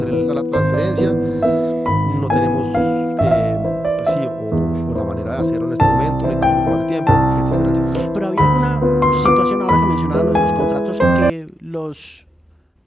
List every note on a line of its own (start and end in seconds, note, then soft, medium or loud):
0.00 0.13 G#1 soft
0.00 0.12 E3 soft
0.00 0.12 B3 soft
0.00 0.13 B4 soft
0.00 0.33 E5 medium
0.12 0.51 E3 soft
0.12 0.51 B3 soft
0.12 0.51 B4 soft
0.53 0.97 G#1 soft
0.53 0.75 C5 medium
0.74 1.43 D5 medium
0.97 1.39 E3 soft
0.97 1.39 B3 soft
0.97 1.40 B4 soft
1.42 1.84 E3 soft
1.42 1.84 B3 soft
1.42 1.84 B4 soft
1.42 1.87 E5 medium
1.86 2.30 G#1 soft
1.86 2.31 B5 medium
2.30 2.72 E3 soft
2.30 2.73 B3 soft
2.30 2.73 B4 soft
2.30 2.76 G#5 medium
2.75 3.16 E3 soft
2.75 3.16 B3 soft
2.75 3.16 B4 soft
2.75 3.19 F5 medium
3.19 3.62 A1 soft
3.19 3.26 E5 medium
3.27 3.33 F5 medium
3.31 3.84 E5 medium
3.64 4.04 E3 soft
3.64 4.04 E4 soft
3.64 4.04 C5 soft
3.85 4.07 D5 medium
4.06 4.47 E3 soft
4.06 4.47 E4 soft
4.06 4.48 C5 soft
4.06 5.60 E5 medium
4.52 4.93 E2 soft
4.95 5.35 E3 soft
4.95 5.35 E4 soft
4.95 5.35 C5 soft
5.38 5.77 E3 soft
5.38 5.77 E4 soft
5.38 5.78 C5 soft
5.80 6.22 C2 medium
5.80 6.44 A5 medium
6.24 6.63 E3 soft
6.24 6.63 E4 soft
6.24 6.63 C5 soft
6.43 7.08 G5 medium
6.66 7.05 E3 soft
6.66 7.05 E4 soft
6.66 7.05 C5 soft
7.07 7.50 C2 medium
7.07 8.38 A5 medium
7.51 7.92 E3 soft
7.51 7.92 E4 soft
7.51 7.92 C5 soft
7.95 8.35 E3 soft
7.95 8.35 E4 soft
7.95 8.36 C5 soft
8.38 8.81 D2 medium
8.38 9.03 B5 medium
8.82 9.22 B3 soft
8.82 9.22 F4 soft
8.82 9.23 B4 soft
9.02 9.26 C6 medium
9.26 9.66 B3 soft
9.26 9.67 F4 soft
9.26 9.67 B4 soft
9.26 9.70 D6 medium
9.69 10.12 E2 medium
9.69 10.34 B5 medium
10.14 10.54 G#3 soft
10.14 10.54 E4 soft
10.14 10.54 B4 soft
10.35 11.01 G#5 medium
10.59 10.98 G#3 soft
10.59 10.98 E4 soft
10.59 10.98 B4 soft
11.00 11.30 F2 medium
11.00 11.22 C5 medium
11.22 11.30 D5 medium